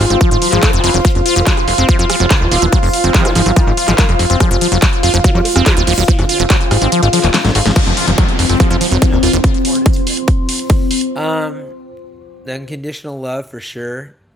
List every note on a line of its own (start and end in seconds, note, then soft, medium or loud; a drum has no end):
0.00 7.75 F4 medium
0.00 7.77 F4 medium
0.00 7.76 C5 medium
0.00 7.76 C6 medium
0.10 0.16 G#1 medium
0.10 0.20 C4 medium
0.10 closed hi-hat medium
0.21 0.30 F3 loud
0.21 kick loud
0.21 closed hi-hat medium
0.31 0.37 G#1 medium
0.31 0.38 F4 medium
0.42 0.48 F3 medium
0.42 open hi-hat loud
0.52 0.58 G#1 medium
0.52 0.62 F3 loud
0.52 clap soft
0.52 closed hi-hat soft
0.63 0.72 F3 loud
0.63 kick loud
0.63 cross-stick soft
0.63 clap loud
0.63 closed hi-hat medium
0.73 0.79 F1 medium
0.73 0.83 F3 medium
0.73 closed hi-hat soft
0.84 0.90 F1 medium
0.84 0.90 F3 loud
0.84 open hi-hat loud
0.94 1.00 F1 medium
0.94 0.98 F#3 medium
0.94 closed hi-hat medium
1.05 1.08 F3 loud
1.05 kick loud
1.05 closed hi-hat medium
1.15 1.21 F1 medium
1.15 closed hi-hat soft
1.26 1.35 F4 medium
1.26 open hi-hat loud
1.36 1.42 F1 medium
1.36 1.40 F3 loud
1.36 closed hi-hat medium
1.47 1.53 F#3 loud
1.47 kick loud
1.47 clap loud
1.47 closed hi-hat medium
1.57 cross-stick soft
1.57 closed hi-hat soft
1.68 1.74 F1 loud
1.68 open hi-hat medium
1.78 1.84 F1 medium
1.78 1.87 C4 medium
1.78 closed hi-hat medium
1.89 1.98 F3 loud
1.89 kick loud
1.89 closed hi-hat medium
1.99 2.05 F2 medium
1.99 2.05 F4 medium
2.10 2.16 F3 loud
2.10 cross-stick medium
2.10 open hi-hat loud
2.20 2.26 F1 medium
2.20 2.26 F#3 medium
2.20 closed hi-hat soft
2.31 2.34 F3 loud
2.31 kick loud
2.31 clap loud
2.31 closed hi-hat medium
2.41 2.47 D#1 medium
2.52 2.58 D#1 loud
2.52 2.61 F4 medium
2.52 open hi-hat medium
2.62 2.68 D#1 medium
2.62 2.66 F3 loud
2.62 closed hi-hat medium
2.72 2.79 F#3 loud
2.72 kick loud
2.72 cross-stick soft
2.72 closed hi-hat medium
2.83 2.89 F1 medium
2.83 closed hi-hat soft
2.93 open hi-hat loud
3.04 3.10 F1 medium
3.04 3.13 C4 medium
3.04 closed hi-hat medium
3.14 3.24 F3 loud
3.14 kick loud
3.14 clap loud
3.14 closed hi-hat medium
3.25 3.31 F4 medium
3.25 cross-stick medium
3.25 closed hi-hat soft
3.35 3.41 G#1 medium
3.35 3.42 F3 loud
3.35 open hi-hat medium
3.46 3.52 G#1 medium
3.46 3.52 F#3 medium
3.46 closed hi-hat medium
3.56 3.60 F3 loud
3.56 kick loud
3.56 closed hi-hat medium
3.67 3.73 G#1 medium
3.77 3.87 F4 medium
3.77 open hi-hat loud
3.88 3.94 G#1 medium
3.88 3.92 F3 loud
3.88 cross-stick soft
3.88 clap soft
3.88 closed hi-hat soft
3.98 4.05 F#3 loud
3.98 kick loud
3.98 clap loud
3.98 closed hi-hat medium
4.09 4.15 F1 medium
4.09 closed hi-hat soft
4.19 4.25 F1 loud
4.19 open hi-hat medium
4.30 4.36 F1 medium
4.30 4.39 C4 medium
4.30 closed hi-hat medium
4.40 4.50 F3 loud
4.40 kick loud
4.40 cross-stick medium
4.40 closed hi-hat medium
4.51 4.57 F1 medium
4.51 4.57 F4 medium
4.51 closed hi-hat soft
4.61 4.68 F3 loud
4.61 open hi-hat loud
4.72 4.78 F1 medium
4.72 4.78 F#3 medium
4.72 closed hi-hat medium
4.82 4.86 F3 loud
4.82 kick loud
4.82 clap loud
4.82 closed hi-hat medium
4.93 closed hi-hat soft
5.03 5.09 F1 medium
5.03 5.13 F4 medium
5.03 open hi-hat medium
5.14 5.20 F1 medium
5.14 5.17 F3 loud
5.14 closed hi-hat medium
5.24 5.30 F#3 loud
5.24 kick loud
5.24 closed hi-hat medium
5.35 5.41 F2 medium
5.45 open hi-hat loud
5.56 5.62 F1 medium
5.56 5.65 C4 medium
5.56 cross-stick medium
5.56 closed hi-hat medium
5.66 5.76 F3 loud
5.66 kick loud
5.66 clap loud
5.66 closed hi-hat medium
5.77 5.83 D#1 medium
5.77 5.83 F4 medium
5.87 5.93 D#1 medium
5.87 5.93 F3 loud
5.87 open hi-hat medium
5.98 6.04 D#1 medium
5.98 6.04 F#3 medium
5.98 closed hi-hat medium
6.08 6.12 F3 loud
6.08 kick loud
6.08 closed hi-hat medium
6.19 6.25 F1 medium
6.19 cross-stick soft
6.19 closed hi-hat soft
6.29 6.39 F4 medium
6.29 open hi-hat loud
6.40 6.46 F1 medium
6.40 6.43 F3 loud
6.40 closed hi-hat medium
6.50 6.56 F#3 loud
6.50 kick loud
6.50 clap loud
6.50 closed hi-hat medium
6.61 closed hi-hat soft
6.71 6.77 G#1 medium
6.71 cross-stick medium
6.71 open hi-hat medium
6.82 6.88 G#1 medium
6.82 6.91 C4 medium
6.82 closed hi-hat medium
6.92 7.01 F3 loud
6.92 closed hi-hat medium
7.03 7.09 G#1 medium
7.03 7.09 F4 medium
7.03 closed hi-hat soft
7.13 7.19 F3 loud
7.13 open hi-hat loud
7.24 7.30 D#1 medium
7.24 7.27 F3 medium
7.24 clap soft
7.24 closed hi-hat medium
7.34 7.38 F3 loud
7.34 snare medium
7.34 clap loud
7.34 closed hi-hat medium
7.45 7.51 G#1 medium
7.45 7.51 F#3 medium
7.45 snare medium
7.45 closed hi-hat soft
7.55 7.61 G#1 loud
7.55 7.59 F#4 medium
7.55 open hi-hat medium
7.66 7.72 G#1 medium
7.66 7.72 F3 medium
7.66 snare medium
7.66 closed hi-hat medium
7.76 7.80 F3 loud
7.76 11.13 C4 medium
7.76 11.12 F4 medium
7.76 kick loud
7.76 closed hi-hat medium
7.76 crash medium
7.76 downlifter medium
7.87 7.93 F1 medium
7.87 closed hi-hat soft
7.95 8.06 F4 medium
7.95 11.12 C5 medium
7.95 open hi-hat loud
8.07 8.14 F1 medium
8.07 8.11 F3 loud
8.07 closed hi-hat medium
8.18 8.24 F#3 loud
8.18 kick loud
8.18 closed hi-hat medium
8.29 closed hi-hat soft
8.39 8.45 F1 medium
8.39 open hi-hat medium
8.49 8.56 F1 medium
8.49 8.59 C4 medium
8.49 closed hi-hat medium
8.60 8.69 F3 loud
8.60 kick loud
8.60 closed hi-hat medium
8.67 8.76 F2 medium
8.67 8.77 F4 medium
8.67 11.12 C6 medium
8.81 8.87 F3 loud
8.81 open hi-hat loud
8.91 8.97 F1 medium
8.91 8.98 F#3 medium
8.91 closed hi-hat soft
9.02 9.06 F3 loud
9.02 kick loud
9.02 closed hi-hat medium
9.12 9.18 D#1 medium
9.23 9.29 D#1 medium
9.23 9.32 F4 medium
9.23 open hi-hat loud
9.33 9.39 D#1 medium
9.33 9.37 F3 loud
9.33 closed hi-hat medium
9.44 kick loud
9.44 closed hi-hat medium
9.54 closed hi-hat soft
9.65 open hi-hat loud
9.75 closed hi-hat medium
9.86 kick loud
9.86 closed hi-hat medium
9.96 closed hi-hat soft
10.07 open hi-hat loud
10.17 closed hi-hat medium
10.28 kick loud
10.28 closed hi-hat medium
10.49 open hi-hat loud
10.59 closed hi-hat soft
10.70 kick loud
10.70 closed hi-hat medium
10.91 open hi-hat medium
11.01 closed hi-hat medium